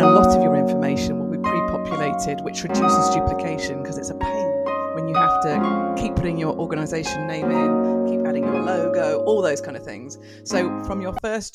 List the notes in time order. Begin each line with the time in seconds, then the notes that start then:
Already playing: F#2 F#3 A#3 D#5 A#5
0.00 D#4 F#5 D#6
1.44 D#5 C6
1.91 F5 C#6
2.69 F#2 G#3
2.75 C4 D#4
2.82 F#5 D#6
4.21 C#5 A#5
4.66 D#5 C6
5.14 F#5 D#6
5.51 F2 G#3
5.58 C#4 F4
5.63 F5 C#6
7.05 C5 G#5
7.42 F#2 A#3
7.48 D#4
7.55 D#5 A#5
8.42 G#2 C#4
8.48 F4 G#4
8.54 C#5 G#5
10.50 G#2 C4
10.56 D#4 G#4